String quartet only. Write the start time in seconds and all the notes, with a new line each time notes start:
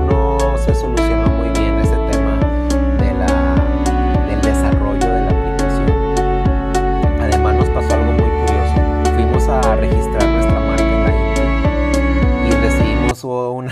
Already playing: D3 A3 F#4 D5
0.11 C#3
0.66 C#5
1.15 E4
2.42 D3
2.76 B3
3.35 F#4
4.72 C#3
4.81 A3
7.04 D3
8.07 D5
9.35 C#3
10.18 E4
10.38 C#5
11.65 D3
12.28 B3
12.68 F#4